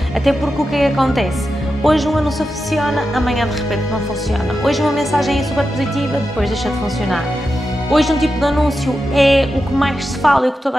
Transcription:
Already playing: B4 D#5 B5
0.01 C#2 C#3 F3 G#3 F4 G#4 C#5 F5, taiko
0.27 C#3 D#4
0.54 C#2
0.81 C#2
1.08 C#2 C#4 C#5 F6, taiko
1.35 C#2, taiko high
1.61 C#2 C#4, taiko mid
1.88 C#3, taiko low
2.14 G#1 G#2 D#3 D#4 B4 D#5 G#5, taiko
2.40 G#3
2.67 G#2
2.93 G#2 A#4 B5
3.19 G#2 B4, taiko
3.47 G#2
3.73 G#2
4.00 G#3
4.26 G#2 E3 B3 G#4 B4 E5, taiko
4.53 G#3 E6
4.79 G#2
5.06 G#2 F#4
5.32 G#2 E4, taiko
5.59 G#2
5.85 G#2 E5 E6
6.11 G#3
6.38 B1 B2 F#3 B3 F#4 F#5, taiko
6.66 B3 C#6
6.92 B2 C#4
7.19 B2
7.46 B2 D#4, taiko
7.72 B2
7.97 B2 A#5
8.25 B3
8.51 C#2 C#3 G#3 C#4 G#4 C#5 F5, taiko
8.78 C#3
9.04 C#2 A#3 F#4
9.30 C#2
9.56 F#1 F#2 F#3 G#3 F#4 F#5, taiko
9.83 F#2, taiko high
10.09 F#2 A#4, taiko high

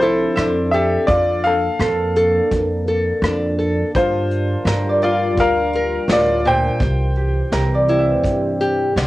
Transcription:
Already playing: C2 C3 F3 C4 D4 G4 A4
0.00 E4 A4 C5, closed hi-hat
0.35 F2 C4 D4 E5, cross-stick, closed hi-hat
0.71 G4 A4 E5, closed hi-hat
1.07 F2 F3 A#3 D4 F4 D5, kick, closed hi-hat
1.44 A4 F5, closed hi-hat
1.79 F2 A#3 A4, cross-stick, closed hi-hat
2.16 A4, closed hi-hat
2.52 F2 F3, kick, closed hi-hat
2.87 A4, closed hi-hat
3.22 F2 A#3 D4, cross-stick, closed hi-hat
3.59 A4, closed hi-hat
3.95 G2 G3 F4 A#4 C5, kick, closed hi-hat
4.31 closed hi-hat
4.65 G2 G3 A#4, snare, closed hi-hat
4.89 D5
5.02 F4 D5, closed hi-hat
5.12 F5
5.37 D2 D3 A#4 F5, kick, closed hi-hat
5.73 A#4, closed hi-hat
6.08 D2 A2 F4 C5, snare, closed hi-hat
6.13 D5
6.45 A#2 C5 G5, closed hi-hat
6.80 C2 C3 E3 C4 G4, kick, closed hi-hat
7.15 G4, closed hi-hat
7.52 C2 G3 A#4, snare, closed hi-hat
7.74 D5
7.88 E4, closed hi-hat
7.99 E5
8.23 G2, kick, closed hi-hat
8.60 G4, closed hi-hat
8.96 C2 D3, snare, closed hi-hat

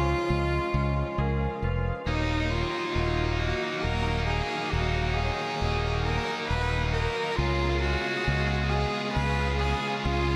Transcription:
Already playing: C#2 C#3 F3 G#3 C#4 F4 G#4 C#5 F5
0.30 C#2 F4 D#5
0.74 C#2 C#4
1.18 C#2 G#4 A#4
1.62 F1 F4 B4
2.06 D#1 D#2 A#2 D#3 F#3 A#3 D#4 C#5 F5
2.15 A#3 D#4
2.22 A#3 D#4
2.31 A#3 D#4
2.37 A#3 D#4
2.45 A#3 D#4
2.51 D#3 A#3 F4
2.55 D#4
2.62 A#3 D#4
2.69 A#3 D#4
2.78 A#3 D#4
2.85 A#3 D#4
2.92 D#1 F#3 A#3 D#4
2.97 D#5
3.01 A#3 D#4
3.08 A#3 D#4
3.15 A#3 D#4
3.24 A#3 D#4
3.32 A#3 D#4
3.39 A#3 D#4 F#4 D#5
3.47 A#3 D#4
3.55 A#3 D#4
3.63 A#3 D#4
3.69 A#3 D#4
3.79 A#3 D#4
3.83 D#1 F#3 A#3 D#4 A#4 F5
3.93 A#3 D#4
4.02 A#3 D#4
4.08 A#3 D#4
4.17 A#3 D#4
4.25 A#3 D#4 G#4
4.29 A#3 D#4
4.34 D#4
4.41 A#3 D#4
4.48 A#3 D#4
4.56 A#3 D#4
4.64 A#3 D#4
4.71 D#1 D#2 A#3 D#4 F#4 F5
4.80 A#3 D#4
4.88 A#3 D#4
4.95 A#3 D#4
5.03 A#3 D#4
5.10 A#3 D#4 G#4
5.17 D#3 A#3 D#4 C#5
5.26 A#3 D#4
5.32 A#3 D#4
5.42 A#3 D#4
5.49 A#3 D#4
5.56 A#3 D#4
5.62 D#1 F#3 A#3 D#4 D#5
5.72 A#3 D#4
5.78 A#3 D#4
5.87 A#3 D#4
5.93 A#3 D#4
6.03 A#3 D#4 A#4
6.10 A#3 D#4
6.17 A#3 D#4
6.25 A#3 D#4
6.32 A#3 D#4
6.39 A#3 D#4
6.47 D#1 A#3 D#4 B4 A#5
6.52 F#3
6.56 A#3 D#4
6.63 A#3 D#4
6.70 A#3 D#4
6.78 A#3 D#4
6.85 A#3 D#4
6.92 A#3 D#4 A#4
7.01 A#3 D#4
7.08 A#3 D#4
7.16 A#3 D#4
7.24 A#3 D#4
7.32 A#3 D#4
7.36 C#2 C#3 G#3 B3 F4 G#4 C#5 F5
7.40 C#3
7.46 F4 G#4
7.53 F4 G#4
7.61 F4 G#4
7.69 F4 G#4
7.77 F4 F#4 G#4
7.84 G#3 F4 G#4
7.93 F4 G#4
8.02 F4 G#4
8.08 F4 G#4
8.16 F4 G#4
8.25 C#2 F4 G#4 D#5
8.29 C#4 F4 G#4
8.40 F4 G#4
8.47 F4 G#4
8.55 F4 G#4
8.62 F4 G#4
8.69 F4 G#4 D#5
8.79 F4 G#4
8.87 F4 G#4
8.95 F4 G#4
9.02 F4 G#4
9.10 F4 G#4
9.14 C#2 C#4 F4 B4 F5
9.18 G#4
9.26 F4 G#4
9.33 F4 G#4
9.41 F4 G#4
9.48 F4 G#4
9.57 F4 G#4
9.65 F4 G#4
9.72 F4 G#4
9.80 F4 G#4
9.89 F4 G#4
9.96 F4 G#4
10.04 C#2 C#3 C#4 F4 G#4 F5
10.12 F4 G#4
10.20 F4 G#4
10.28 F4 G#4

